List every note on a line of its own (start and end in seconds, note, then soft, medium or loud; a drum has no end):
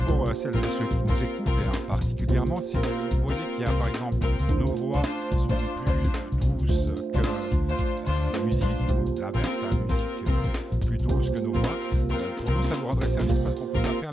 0.08 0.29 C2 loud
0.08 2.24 A#3 medium
0.08 2.25 F4 medium
0.08 2.25 G4 medium
0.08 2.25 C5 medium
0.08 kick loud
0.08 closed hi-hat medium
0.26 closed hi-hat medium
0.36 closed hi-hat medium
0.53 0.61 A#1 medium
0.53 0.62 C4 medium
0.53 0.63 F4 medium
0.53 0.63 A#4 medium
0.53 closed hi-hat medium
0.63 0.85 C4 medium
0.63 0.86 F4 medium
0.63 0.86 A#4 medium
0.63 snare loud
0.63 clap medium
0.63 closed hi-hat medium
0.81 closed hi-hat medium
0.91 1.11 A#1 loud
0.91 kick loud
0.91 closed hi-hat medium
1.08 1.26 C4 medium
1.08 1.26 F4 medium
1.08 1.26 A#4 medium
1.08 kick loud
1.08 closed hi-hat soft
1.18 closed hi-hat medium
1.36 closed hi-hat medium
1.46 1.66 C2 medium
1.46 1.68 C4 medium
1.46 1.68 F4 medium
1.46 1.68 A#4 medium
1.46 kick loud
1.46 closed hi-hat medium
1.64 kick loud
1.64 closed hi-hat medium
1.74 snare loud
1.74 clap medium
1.74 closed hi-hat medium
1.92 1.99 A#1 medium
1.92 closed hi-hat soft
2.01 2.14 A#1 loud
2.01 kick medium
2.01 closed hi-hat medium
2.19 2.26 B1 medium
2.19 closed hi-hat soft
2.28 2.49 C2 loud
2.28 4.44 A#3 medium
2.28 4.45 F4 medium
2.28 4.45 G4 medium
2.28 4.46 C5 medium
2.28 kick loud
2.28 closed hi-hat medium
2.46 closed hi-hat medium
2.56 closed hi-hat medium
2.74 2.81 A#1 medium
2.74 2.82 C4 medium
2.74 2.83 F4 medium
2.74 2.83 A#4 medium
2.74 kick loud
2.74 closed hi-hat medium
2.83 3.06 C4 medium
2.83 3.06 F4 medium
2.83 3.06 A#4 medium
2.83 snare loud
2.83 clap medium
2.83 closed hi-hat medium
3.01 closed hi-hat medium
3.11 3.31 C2 medium
3.11 kick loud
3.11 closed hi-hat medium
3.29 3.46 C4 medium
3.29 3.47 F4 medium
3.29 3.47 A#4 medium
3.29 closed hi-hat medium
3.38 closed hi-hat medium
3.57 closed hi-hat medium
3.66 3.87 C2 medium
3.66 3.88 C4 medium
3.66 3.88 F4 medium
3.66 3.88 A#4 medium
3.66 snare medium
3.66 closed hi-hat medium
3.84 closed hi-hat medium
3.94 snare loud
3.94 clap medium
3.94 closed hi-hat medium
4.12 4.19 A#1 medium
4.12 closed hi-hat soft
4.21 4.34 C2 medium
4.21 4.43 C4 medium
4.21 4.43 F4 medium
4.21 4.44 A#4 medium
4.21 kick medium
4.21 closed hi-hat medium
4.39 4.47 C#2 loud
4.39 closed hi-hat medium
4.48 4.69 D2 loud
4.48 6.65 A3 medium
4.48 6.65 D4 medium
4.48 4.58 E4 medium
4.48 6.66 C5 medium
4.48 kick loud
4.48 closed hi-hat medium
4.56 6.68 F4 medium
4.67 closed hi-hat medium
4.77 closed hi-hat medium
4.94 5.01 C2 medium
4.94 5.03 D4 medium
4.94 5.03 F4 medium
4.94 5.03 C5 medium
4.94 closed hi-hat medium
5.04 5.26 D4 medium
5.04 5.26 F4 medium
5.04 5.26 C5 medium
5.04 snare loud
5.04 clap medium
5.04 closed hi-hat medium
5.22 closed hi-hat medium
5.32 5.52 C2 medium
5.32 kick medium
5.32 closed hi-hat medium
5.49 5.67 D4 medium
5.49 5.67 F4 medium
5.49 5.67 C5 medium
5.49 kick loud
5.49 closed hi-hat medium
5.59 closed hi-hat medium
5.77 closed hi-hat medium
5.86 6.06 D2 medium
5.86 6.08 D4 medium
5.86 6.08 F4 medium
5.86 6.09 C5 medium
5.86 kick medium
5.86 closed hi-hat medium
6.04 kick medium
6.04 closed hi-hat medium
6.14 snare loud
6.14 clap medium
6.14 closed hi-hat medium
6.32 6.39 C2 medium
6.32 closed hi-hat soft
6.41 6.55 C2 medium
6.41 kick medium
6.41 closed hi-hat medium
6.59 6.67 C#2 medium
6.59 closed hi-hat soft
6.68 6.89 D2 loud
6.68 8.30 A3 medium
6.68 8.31 D4 medium
6.68 8.31 F4 medium
6.68 8.31 C5 medium
6.68 kick loud
6.68 closed hi-hat medium
6.87 closed hi-hat medium
6.97 closed hi-hat medium
7.14 7.22 C2 medium
7.14 7.22 D4 medium
7.14 7.23 F4 medium
7.14 7.23 C5 medium
7.14 kick medium
7.14 closed hi-hat medium
7.24 7.46 D4 medium
7.24 7.46 F4 medium
7.24 7.46 C5 medium
7.24 snare loud
7.24 clap medium
7.24 closed hi-hat medium
7.42 closed hi-hat medium
7.52 7.72 D2 medium
7.52 kick loud
7.52 closed hi-hat medium
7.69 7.87 D4 medium
7.69 7.87 F4 medium
7.69 7.87 C5 medium
7.69 closed hi-hat soft
7.79 kick medium
7.79 closed hi-hat medium
7.97 closed hi-hat medium
8.06 8.27 D2 medium
8.06 8.28 D4 medium
8.06 8.28 F4 medium
8.06 8.29 C5 medium
8.06 closed hi-hat medium
8.24 closed hi-hat medium
8.34 8.89 A3 medium
8.34 8.89 D4 soft
8.34 8.89 F4 medium
8.34 8.43 B4 soft
8.34 snare loud
8.34 clap medium
8.34 closed hi-hat medium
8.41 8.89 C5 medium
8.52 8.59 C2 medium
8.52 closed hi-hat medium
8.61 8.74 A#1 medium
8.61 8.83 D4 medium
8.61 8.84 F4 medium
8.61 8.84 C5 medium
8.61 kick medium
8.61 closed hi-hat medium
8.79 8.87 B1 medium
8.79 closed hi-hat soft
8.88 11.05 A#3 medium
8.88 8.97 E4 medium
8.88 11.05 G4 medium
8.88 11.06 C5 medium
8.88 kick loud
8.88 closed hi-hat medium
8.95 11.07 F4 medium
9.07 closed hi-hat medium
9.16 closed hi-hat medium
9.34 9.42 A#1 medium
9.34 9.43 C4 medium
9.34 9.43 F4 medium
9.34 9.43 A#4 medium
9.34 closed hi-hat medium
9.44 9.66 C4 medium
9.44 9.66 F4 medium
9.44 9.66 A#4 medium
9.44 snare loud
9.44 clap medium
9.44 closed hi-hat medium
9.62 closed hi-hat medium
9.72 9.92 A#1 medium
9.72 kick loud
9.72 closed hi-hat medium
9.89 10.07 C4 medium
9.89 10.07 F4 medium
9.89 10.07 A#4 medium
9.89 kick loud
9.89 closed hi-hat soft
9.99 closed hi-hat medium
10.17 closed hi-hat medium
10.26 10.47 C2 loud
10.26 10.48 C4 medium
10.26 10.49 F4 medium
10.26 10.49 A#4 medium
10.26 kick loud
10.26 closed hi-hat medium
10.44 kick medium
10.44 closed hi-hat medium
10.54 snare loud
10.54 clap medium
10.54 closed hi-hat medium
10.72 10.79 A#1 medium
10.72 closed hi-hat soft
10.82 kick medium
10.82 closed hi-hat medium
10.99 11.07 B1 medium
10.99 closed hi-hat soft
11.08 11.29 C2 loud
11.08 12.97 A#3 medium
11.08 12.98 F4 medium
11.08 12.98 G4 medium
11.08 12.99 C5 medium
11.08 kick loud
11.08 closed hi-hat medium
11.27 closed hi-hat medium
11.37 closed hi-hat medium
11.54 11.62 A#1 loud
11.54 11.63 C4 medium
11.54 11.63 F4 medium
11.54 11.63 A#4 medium
11.54 kick medium
11.54 closed hi-hat medium
11.64 11.86 C4 medium
11.64 11.86 F4 medium
11.64 11.86 A#4 medium
11.64 snare loud
11.64 clap medium
11.64 closed hi-hat medium
11.82 closed hi-hat medium
11.92 12.12 C2 loud
11.92 kick medium
11.92 open hi-hat medium
12.09 12.27 C4 medium
12.09 12.27 F4 medium
12.09 12.27 A#4 medium
12.09 closed hi-hat medium
12.19 snare medium
12.19 closed hi-hat medium
12.37 snare medium
12.37 closed hi-hat medium
12.46 12.67 C2 medium
12.46 12.69 C4 medium
12.46 12.69 F4 medium
12.46 12.69 A#4 medium
12.46 closed hi-hat medium
12.64 snare medium
12.64 closed hi-hat medium
12.74 snare medium
12.74 closed hi-hat medium
12.92 13.00 A#1 medium
12.92 closed hi-hat medium
13.01 13.15 A#1 medium
13.01 13.27 A#3 medium
13.01 13.28 F4 medium
13.01 13.29 G4 soft
13.01 13.30 C5 medium
13.01 snare medium
13.01 open hi-hat medium
13.19 13.27 B1 medium
13.19 snare medium
13.19 closed hi-hat soft
13.28 13.49 C2 medium
13.28 14.04 A#3 medium
13.28 14.04 F4 medium
13.28 14.04 G4 medium
13.28 14.04 C5 medium
13.28 kick loud
13.28 closed hi-hat medium
13.28 crash loud
13.28 shaker medium
13.47 closed hi-hat medium
13.47 shaker soft
13.57 closed hi-hat medium
13.57 shaker soft
13.74 13.82 A#1 medium
13.74 13.83 C4 medium
13.74 13.83 F4 medium
13.74 13.84 A#4 medium
13.74 kick loud
13.74 closed hi-hat medium
13.74 shaker soft
13.84 14.04 C4 medium
13.84 14.04 F4 medium
13.84 14.04 A#4 medium
13.84 snare loud
13.84 clap medium
13.84 closed hi-hat medium
13.84 shaker medium